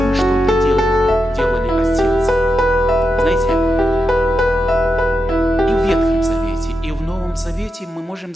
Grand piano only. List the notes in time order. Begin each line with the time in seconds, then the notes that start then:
Already playing: C#4 F#4 A4 C#5
0.19 F#4
0.48 A4
0.78 A4
1.09 E5
1.39 B4
1.69 E4
1.99 G4
2.28 B4
2.59 B4
2.89 E5
3.19 B4
3.49 E4
3.79 G4
4.09 B4
4.39 B4
4.68 E5
4.98 B4
5.29 E4
5.59 G4
5.89 E4